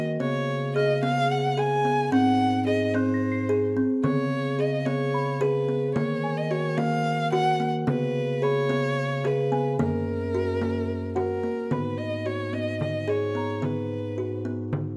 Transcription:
Already playing: bass clarinet D#3
0.20 bass clarinet C#3, kalimba B3, violin C#5
0.76 kalimba G#4, violin D#5, celesta F6
1.03 kalimba B3, violin F5
1.31 violin F#5
1.57 kalimba G#4, violin G#5
1.85 kalimba B3
2.12 bass clarinet G#2, kalimba C4, violin F#5
2.67 kalimba G#4, violin D#5
2.94 kalimba C4, violin C5, celesta F#6
3.14 celesta A#6
3.32 celesta C7
3.49 kalimba G#4
3.77 kalimba C4
4.04 bass clarinet C#3, kalimba B3, violin C#5, celesta C#6, frame drum
4.59 kalimba G#4, violin D#5
4.86 kalimba B3, violin C#5, frame drum
5.14 celesta B5
5.41 kalimba G#4, violin B4, frame drum
5.68 kalimba B3
5.95 bass clarinet D#3, kalimba A#3, violin C#5, frame drum
6.24 celesta G#5
6.37 violin D#5
6.51 kalimba F#4, violin C#5
6.77 kalimba A#3, violin F5, frame drum
7.32 kalimba F#4, violin F#5, frame drum
7.60 kalimba A#3
7.87 bass clarinet C#3, kalimba B3, violin B4, frame drum
8.42 kalimba G#4, violin C#5, celesta B5
8.69 kalimba B3, frame drum
9.24 kalimba G#4, violin B4, frame drum
9.52 kalimba B3, celesta G#5
9.79 bass clarinet F#2, kalimba A#3, violin A#4, frame drum
10.07 frame drum
10.35 kalimba F#4
10.61 kalimba A#3, frame drum
10.89 frame drum
11.15 kalimba F#4, violin A#4, celesta F#5, frame drum
11.43 kalimba A#3
11.71 bass clarinet G#2, kalimba B3, violin B4, celesta B5, frame drum
11.98 violin D#5
12.26 kalimba F#4, violin C#5
12.53 kalimba B3, violin D#5
12.81 violin D#5, frame drum
13.08 kalimba G#4, violin C#5
13.35 kalimba B3, celesta A#5
13.62 kalimba B3, violin B4, frame drum
14.18 kalimba F#4
14.45 kalimba B3
14.73 frame drum

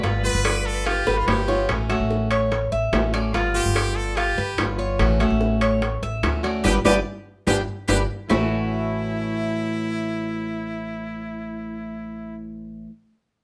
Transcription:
Already playing: violin B4
0.03 upright bass G1, steel-string acoustic guitar G3 B3 F4, cuban tres F4, high bongo, high timbale
0.24 steel-string acoustic guitar B3 F4, trumpet B4, high bongo
0.35 upright bass G1
0.45 cuban tres D5, high bongo, high timbale, claves
0.66 trumpet A4
0.86 cuban tres F4, trumpet G4, muted steel-string acoustic guitar stroke, high bongo, high timbale
1.07 upright bass G1, cuban tres B4, high bongo
1.18 trumpet F4
1.26 upright bass G1, steel-string acoustic guitar G3 B3 F4, trumpet G4, low bongo, high timbale, low timbale, claves
1.48 steel-string acoustic guitar B3 F4, cuban tres C#5, low bongo
1.68 upright bass A1, steel-string acoustic guitar E3 A3 C#4 F#4, high bongo, high timbale, claves
1.89 steel-string acoustic guitar A3 C#4 F#4, cuban tres E5, high bongo, high timbale
2.00 upright bass A1
2.11 high bongo
2.31 cuban tres C#5, high timbale, claves
2.51 muted steel-string acoustic guitar stroke, high bongo, high timbale
2.72 upright bass A1, cuban tres E5, high bongo
2.92 upright bass A1, steel-string acoustic guitar E3 A3 C#4 F#4, high bongo, low bongo, high timbale, low timbale, claves
3.13 steel-string acoustic guitar A3 C#4 F#4, cuban tres D5, high bongo, high timbale
3.33 upright bass G1, steel-string acoustic guitar G3 B3 F4, cuban tres F4, high bongo, high timbale
3.54 steel-string acoustic guitar B3 F4, trumpet G4, high bongo
3.65 upright bass G1
3.75 cuban tres D5, high bongo, high timbale, claves
3.96 trumpet A4
4.17 cuban tres F4, trumpet G4, muted steel-string acoustic guitar stroke, high bongo, high timbale
4.38 upright bass G1, cuban tres B4, high bongo
4.58 upright bass G1, steel-string acoustic guitar G3 B3 F4, high bongo, low bongo, high timbale, claves
4.78 steel-string acoustic guitar B3 F4, cuban tres C#5
4.99 upright bass A1, steel-string acoustic guitar E3 A3 C#4 F#4, high bongo, high timbale, claves
5.19 steel-string acoustic guitar A3 C#4 F#4, cuban tres E5, high bongo, high timbale
5.30 upright bass A1
5.41 high bongo
5.61 cuban tres C#5, high timbale, claves
5.82 muted steel-string acoustic guitar stroke, high bongo, high timbale
6.03 upright bass A1, cuban tres E5, high bongo
6.23 upright bass D2, steel-string acoustic guitar E3 A3 C#4 F#4, high bongo, low bongo, high timbale, claves
6.43 steel-string acoustic guitar A3 C#4 F#4, cuban tres D5, high bongo, high timbale
6.64 upright bass G1, steel-string acoustic guitar G3 B3 D4, trumpet G4, cuban tres G4 B4 D5, low bongo, high timbale, claves
6.85 upright bass G1, steel-string acoustic guitar G3 B3 D4, trumpet G4, cuban tres G4 B4 D5, low bongo, high timbale, claves
7.47 upright bass G1, steel-string acoustic guitar G3 B3 D4, trumpet G4, cuban tres G4 B4 D5, low bongo, high timbale, claves
7.88 upright bass G1, steel-string acoustic guitar G3 B3 D4, trumpet G4, cuban tres G4 B4 D5, low bongo, high timbale, claves
8.29 upright bass A1, steel-string acoustic guitar A2 E3 A3 C#4 F#4, cuban tres A3 E4 F#4, trumpet E4, low bongo, low timbale, claves

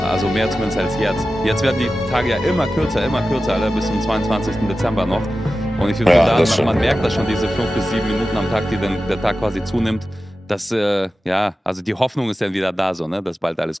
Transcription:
Already playing: sub bass F#1, cello section F#2, trombone section C#3 A3, french horn section C#4 A4, violin section F#4 F#5
0.17 double bass section F#1, cello section F#2, viola section C#4 A4
0.50 viola section C#4 A4, taiko rim
0.83 double bass section F#1, cello section F#2, viola section C#4 A4, violin section A4 A5
1.16 viola section C#4 A4, taiko
1.50 double bass section F#1, cello section F#2, viola section C#4 A4, violin section C#5 C#6, taiko low-mid
1.83 viola section C#4 A4, taiko low-mid
2.15 double bass section F#1, cello section F#2, viola section C#4 A4, violin section B4 B5, taiko
2.49 viola section C#4 A4
2.81 double bass section A1, sub bass A1, cello section A2, trombone section E3 B3, viola section C#4 B4, french horn section C#4 A4, violin section A4 A5, taiko, swell
3.15 viola section C#4 B4, grand piano D#5, taiko low-mid
3.48 double bass section A1, cello section A2, viola section C#4 B4
3.81 viola section C#4 B4
4.14 double bass section A1, cello section A2, viola section C#4 B4
4.46 viola section C#4 B4, taiko
4.79 double bass section A1, cello section A2, viola section C#4 B4, taiko low-mid
5.12 viola section C#4 B4, taiko mid
5.45 double bass section A1, cello section A2, viola section C#4 B4, taiko mid
5.78 viola section C#4 B4, taiko low
6.10 double bass section F#1, sub bass F#1, cello section F#2, trombone section F#3 A3, french horn section C#4 A4, viola section C#4 A4, violin section F#5 F#6, taiko, sub drop
6.76 double bass section F#1, sub bass F#1, cello section F#2, viola section C#4 A4, violin section F#5 F#6, taiko

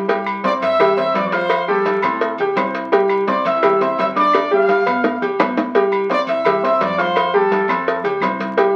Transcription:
Already playing: upright bass C2
0.08 upright piano G3 G4 G5, cowbell, low agogo
0.26 high conga, low agogo, claves
0.44 upright piano C4 C5 C6, trumpet section D5 D6, cowbell, high conga, low timbale
0.62 upright bass G2, trumpet section E5 E6, cowbell, high conga, low agogo
0.79 upright piano G3 G4 G5, cowbell, high conga, low conga, low agogo, claves
0.96 upright piano C4 C5 C6, trumpet section E5 E6, cowbell, high conga, low conga
1.14 upright bass F2, trumpet section D5 D6, cowbell, high conga, low timbale, low agogo
1.27 trumpet section D5
1.31 upright piano F4 F5 F6, trumpet section C5 C6, cowbell, low agogo
1.50 cowbell, high conga, low agogo, claves
1.68 upright piano G3 G4 G5, trumpet section A4 A5, high conga
1.85 cowbell, high conga, low timbale, low agogo
2.02 upright bass A2, upright piano C4 C5 C6, cowbell, low agogo, claves
2.21 cowbell, high conga
2.38 upright bass D2, upright piano G4 G5 G6, high conga, low agogo
2.56 upright bass C2, upright piano C4 C5 C6, cowbell, high conga, low timbale, low agogo, claves
2.75 cowbell
2.92 upright piano G3 G4 G5, cowbell, low agogo
3.09 high conga, low agogo, claves
3.27 upright piano C4 C5 C6, trumpet section D5 D6, cowbell, high conga, low timbale
3.45 upright bass C2, trumpet section E5 E6, cowbell, high conga, low agogo
3.63 upright piano G3 G4 G5, cowbell, high conga, low conga, low agogo, claves
3.80 upright piano C4 C5 C6, trumpet section E5 E6, cowbell, high conga, low conga
3.98 upright bass G1, trumpet section E5 E6, cowbell, high conga, low timbale, low agogo
4.15 upright piano D4 D5 D6, trumpet section D5 D6, cowbell, high conga, low agogo
4.33 cowbell, high bongo, low agogo, claves
4.51 upright piano G3 G4 G5, trumpet section F5, high conga
4.68 cowbell, high conga, low timbale, low agogo
4.86 upright bass G2, upright piano B3 B4 B5, cowbell, low agogo, claves
5.04 cowbell, low bongo, high conga
5.21 upright bass D2, upright piano G4 G5 G6, high conga, low agogo
5.39 upright bass C2, upright piano B3 B4 B5, cowbell, low bongo, high conga, low timbale, low agogo, claves
5.57 cowbell, low bongo
5.75 upright piano G3 G4 G5, cowbell, high conga, low agogo
5.92 high conga, low agogo, claves
6.10 upright piano C4 C5 C6, trumpet section D5 D6, cowbell, high conga, low timbale
6.27 upright bass C2, trumpet section E5 E6, cowbell, high conga, low agogo
6.45 upright piano G3 G4 G5, cowbell, high conga, low conga, low agogo, claves
6.63 upright piano C4 C5 C6, trumpet section E5 E6, cowbell
6.80 upright bass F2, trumpet section D5 D6, cowbell, high conga, low timbale, low agogo
6.98 upright piano F4 F5 F6, trumpet section C5 C6, cowbell, high conga, low agogo
7.16 cowbell, high conga, low agogo, claves
7.33 upright piano G3 G4 G5, trumpet section A4 A5, high conga
7.52 cowbell, high conga, low timbale, low agogo
7.68 upright bass F2, upright piano C4 C5 C6, cowbell, low agogo, claves
7.87 cowbell, high conga
8.04 upright bass D2, upright piano G4 G5 G6, high conga, low agogo
8.21 upright bass C2, upright piano C4 C5 C6, cowbell, high conga, low timbale, low agogo, claves
8.40 cowbell, high conga
8.57 upright piano G3 G4 G5, cowbell, low agogo

